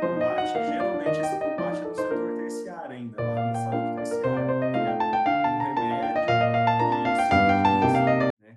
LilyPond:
\new Staff \with { instrumentName = "Grand piano" } { \time 2/4 \key bes \major \tempo 4 = 116 << { \tuplet 3/2 { c''8 ees''8 ges''8 } f''8 d''8 | \tuplet 3/2 { ees''8 g''8 ees''8 } d''8. c''16 | bes'4. r8 | \tuplet 3/2 { d''8 f''8 g''8 } f''8 d''16 bes'16 |
c''16 d''16 c''16 ees''16 f''16 g''16 a''16 g''16 | \tuplet 3/2 { f''8 a''8 bes''8 } a''16 f''16 g''16 ees''16 | f''16 ees''16 f''16 a''16 bes''16 a''16 f''16 g''16 | \tuplet 3/2 { f''8 g''8 a''8 } g''16 f''16 ees''16 d''16 | } \\ { f16 ees'16 ges'16 ees'16 bes16 d'16 f'16 d'16 | ees16 ees'16 g'16 ees'16 f16 ees'16 a'16 ees'16 | <bes d' f'>4 r4 | bes,4 <bes d' f'>4 |
c4 <a ees' f'>4 | d4 <bes d' f'>4 | bes,4 <bes d' f'>4 | <g, b d' g'>4 <c bes ees' g'>4 | } >> }